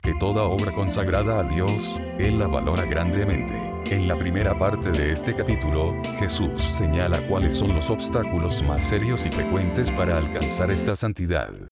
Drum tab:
SD |----o-------o---|----o-------o---|----o-------o---|----o-----------|
T1 |----------------|----------------|----------------|------------o---|
T2 |----------------|----------------|----------------|--------------o-|
FT |o--o---o---o--o-|o--o---o---o--o-|o--o---o---o--o-|o--o---oo--o---o|
BD |o-------o-------|o-------o-------|o-------o-------|o-----o-o-------|

SD |----o-------o---|
T1 |----------------|
T2 |----------------|
FT |o--o---o---o--o-|
BD |o-------o-------|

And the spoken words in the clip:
que toda obra consagrada a Dios, Él la valora grandemente. En la primera parte de este capítulo, Jesús señala cuáles son los obstáculos más serios y frecuentes para alcanzar esta santidad.